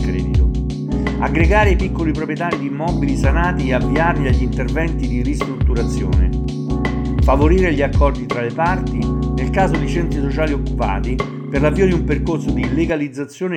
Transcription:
0.00 0.67 B1 medium
0.00 0.68 D3 medium
0.00 0.69 G#3 medium
0.00 0.70 B3 medium
0.00 0.70 C#4 medium
0.00 0.71 F#4 medium
0.00 tambourine medium
0.19 closed hi-hat soft
0.34 kick loud
0.34 closed hi-hat medium
0.55 closed hi-hat soft
0.70 closed hi-hat medium
0.70 tambourine soft
0.88 1.41 B1 medium
0.88 1.89 G#3 medium
0.88 1.90 B3 medium
0.88 1.91 C#4 medium
0.88 1.89 D4 medium
0.88 closed hi-hat soft
0.93 1.91 G#4 medium
1.07 cross-stick loud
1.07 closed hi-hat medium
1.27 closed hi-hat soft
1.40 1.76 C#2 medium
1.40 kick medium
1.40 closed hi-hat medium
1.40 tambourine medium
1.63 kick loud
1.63 closed hi-hat soft
1.79 2.14 B1 loud
1.79 closed hi-hat medium
1.99 closed hi-hat soft
2.15 closed hi-hat medium
2.15 tambourine soft
2.36 closed hi-hat soft
2.51 cross-stick loud
2.51 closed hi-hat medium
2.85 3.24 A1 medium
2.85 3.13 D3 medium
2.85 3.13 G#3 medium
2.85 3.14 B3 medium
2.85 3.14 C#4 medium
2.85 closed hi-hat medium
2.90 3.15 E4 medium
2.90 tambourine medium
3.08 closed hi-hat soft
3.22 3.76 B1 loud
3.22 3.61 D3 medium
3.22 3.61 A3 medium
3.22 3.62 B3 medium
3.22 3.63 C#4 medium
3.22 kick loud
3.22 closed hi-hat medium
3.27 3.63 F#4 loud
3.44 closed hi-hat soft
3.59 closed hi-hat medium
3.59 tambourine soft
3.79 4.29 G#1 medium
3.79 4.79 D3 medium
3.79 4.79 A3 medium
3.79 4.80 B3 medium
3.79 4.81 C#4 medium
3.79 closed hi-hat soft
3.84 4.81 F#4 loud
3.96 cross-stick loud
3.96 closed hi-hat medium
4.16 closed hi-hat soft
4.29 5.35 A1 loud
4.29 kick medium
4.29 closed hi-hat medium
4.29 tambourine medium
4.52 closed hi-hat soft
4.68 closed hi-hat medium
4.87 closed hi-hat soft
5.03 closed hi-hat medium
5.03 tambourine soft
5.25 closed hi-hat soft
5.40 cross-stick loud
5.40 closed hi-hat medium
5.61 kick medium
5.75 6.45 B1 medium
5.75 6.48 D3 medium
5.75 6.49 A3 medium
5.75 6.49 B3 medium
5.75 6.50 C#4 medium
5.75 closed hi-hat medium
5.79 6.50 F#4 medium
5.79 tambourine medium
5.97 closed hi-hat medium
6.13 kick loud
6.13 closed hi-hat medium
6.33 closed hi-hat soft
6.48 closed hi-hat medium
6.48 tambourine soft
6.66 7.68 A3 medium
6.66 7.68 B3 medium
6.66 7.69 C#4 medium
6.66 7.67 D4 medium
6.66 closed hi-hat soft
6.70 7.19 B1 medium
6.70 7.69 F#4 medium
6.85 cross-stick loud
6.85 closed hi-hat medium
7.05 closed hi-hat soft
7.19 7.54 C#2 loud
7.19 kick loud
7.19 closed hi-hat medium
7.19 tambourine medium
7.42 kick loud
7.42 closed hi-hat soft
7.58 7.92 F#1 medium
7.58 closed hi-hat medium
7.77 closed hi-hat soft
7.93 kick medium
7.93 closed hi-hat medium
7.93 tambourine medium
8.15 closed hi-hat soft
8.30 cross-stick loud
8.30 closed hi-hat medium
8.50 closed hi-hat soft
8.62 8.90 D3 medium
8.62 8.91 A3 medium
8.62 8.91 B3 medium
8.62 8.92 C#4 medium
8.62 closed hi-hat medium
8.67 9.00 A1 medium
8.67 8.93 F#4 medium
8.67 tambourine medium
8.87 closed hi-hat soft
8.98 9.38 D3 medium
8.98 9.38 A3 medium
8.98 9.39 B3 medium
8.98 9.39 C#4 medium
9.02 9.55 B1 medium
9.02 9.40 F#4 medium
9.02 closed hi-hat medium
9.22 closed hi-hat soft
9.38 closed hi-hat medium
9.56 10.08 G#1 medium
9.56 10.56 D3 medium
9.56 10.57 A3 medium
9.56 10.57 B3 medium
9.56 10.58 C#4 medium
9.56 closed hi-hat soft
9.60 10.59 G#4 medium
9.74 cross-stick loud
9.74 closed hi-hat medium
9.95 closed hi-hat soft
10.12 11.15 A1 medium
10.12 closed hi-hat medium
10.31 closed hi-hat soft
10.47 closed hi-hat medium
10.66 closed hi-hat soft
10.82 closed hi-hat medium
11.04 closed hi-hat soft
11.19 cross-stick loud
11.19 closed hi-hat medium
11.52 12.24 B1 medium
11.52 12.26 D3 medium
11.52 12.27 G#3 medium
11.52 12.27 B3 medium
11.52 12.28 C#4 medium
11.52 closed hi-hat medium
11.57 12.28 F#4 medium
11.76 closed hi-hat soft
11.91 closed hi-hat medium
12.11 closed hi-hat soft
12.27 closed hi-hat medium
12.44 12.90 G#3 medium
12.44 12.90 B3 medium
12.44 12.90 C#4 medium
12.44 12.90 D4 medium
12.48 12.90 B1 loud
12.48 12.90 E4 medium
12.48 closed hi-hat soft
12.63 cross-stick medium
12.63 closed hi-hat medium
12.84 closed hi-hat soft

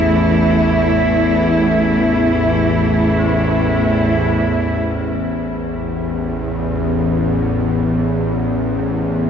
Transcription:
0.00 4.80 A1 medium
0.00 4.79 E2 medium
0.00 4.82 E3 medium
0.00 4.81 A3 medium
0.00 4.82 E4 medium
0.00 1.47 G#4 medium
3.19 9.29 C4 medium
4.81 9.29 A1 medium
4.81 9.29 E2 medium
4.81 9.29 E4 soft

